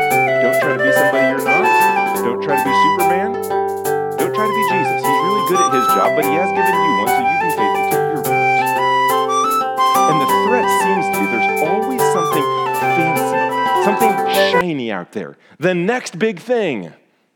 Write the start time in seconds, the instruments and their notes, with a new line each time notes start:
Already playing: kora G2 D3 G4 A4 D5, flute F#5
0.02 shaker
0.11 kora C3, flute G5, shaker
0.27 flute E5, kora F#5
0.36 kora E5
0.44 kora F#5
0.53 kora E5, shaker
0.62 kora C3 D5, flute C5, shaker
0.70 kora E5
0.78 flute D5, kora D5
0.87 kora C5
0.96 kora C4 B4, shaker
1.04 kora C5, shaker
1.13 kora D5, flute E5
1.21 kora C5
1.29 kora B4
1.38 kora A4, shaker
1.46 kora C4 G4, flute G5
1.55 kora F#4
1.63 kora E4, flute A5, shaker
1.71 kora F#4, shaker
1.80 kora G3 G4, shaker
1.89 kora E4
1.96 kora D4, flute G5
2.06 kora E4, shaker
2.14 kora G2, shaker
2.49 kora G4, flute A5
2.58 shaker
2.65 kora G2, flute B5, shaker
2.99 kora G3 E5, flute G5, shaker
3.34 kora A4
3.43 shaker
3.50 kora G3
3.68 shaker
3.76 shaker
3.85 kora D3 G4, shaker
4.11 shaker
4.18 kora C3, shaker
4.35 flute C6, shaker
4.45 shaker
4.52 flute B5, shaker
4.62 shaker
4.68 kora C3, flute A5
4.85 flute G5, shaker
5.02 kora C4 A4, flute B5, shaker
5.13 shaker
5.20 flute C6
5.30 shaker
5.38 kora D4, shaker
5.46 shaker
5.53 kora C4, flute D6
5.70 kora G4, flute E6, shaker
5.81 shaker
5.88 kora G3 C4, shaker
6.05 flute E5, shaker
6.22 kora G2, flute G5, shaker
6.56 kora G4, flute A5
6.66 shaker
6.73 kora G2, flute B5, shaker
7.06 kora G3 E5, flute F#5, shaker
7.16 shaker
7.23 flute G5
7.41 kora A4, flute A5
7.50 shaker
7.58 kora G3, flute B5
7.74 kora D5, flute G5, shaker
7.83 shaker
7.91 kora D3 G4, shaker
8.16 shaker
8.24 kora C3, shaker
8.29 flute G5
8.59 kora C4, flute A5
8.66 shaker
8.76 kora C3, flute B5, shaker
9.09 kora C4 A4, flute C6, shaker
9.28 flute D6
9.44 kora D4, flute E6
9.51 shaker
9.61 kora C4
9.77 kora G4, flute C6, shaker
9.86 shaker
9.95 kora G3 C4, flute D6, shaker
10.12 flute C6
10.20 shaker
10.28 kora G2, flute B5, shaker
10.47 flute A5
10.63 kora G4, flute B5
10.71 shaker
10.80 kora G2, flute A5, shaker
10.97 flute G5
11.13 kora G3 E5, shaker
11.23 shaker
11.48 kora A4
11.57 shaker
11.65 kora G3
11.82 kora D5, shaker
11.90 shaker
11.99 kora D3 G4, flute B5, shaker
12.15 flute D6
12.25 shaker
12.31 kora C3, flute C6, shaker
12.41 shaker
12.57 kora F#5
12.66 kora E5, flute A5
12.74 kora D5, shaker
12.81 kora C3 C5, flute G5
12.90 kora D5
12.98 kora C5, shaker
13.07 kora B4
13.15 kora C4 A4, shaker
13.23 kora B4, shaker
13.32 kora C5, flute A5
13.41 kora D5
13.49 kora E5, flute B5, shaker
13.57 kora C5
13.66 kora C4 E4, shaker
13.74 kora F#4, shaker
13.82 kora G4, flute A5, shaker
13.92 kora E4
14.00 kora G3 F#4, flute G5, shaker
14.09 kora G4, shaker
14.18 kora A4, shaker
14.26 kora G4
14.34 kora G2, flute D5, shaker
14.52 flute B4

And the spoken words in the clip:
Don't try to be somebody you're not. Don't try to be Superman. Don't try to be Jesus. He's really good at his job, but he has given you one, so you be faithful to your part. And the threat seems to be there's always something fancy, something shiny out there, the next big thing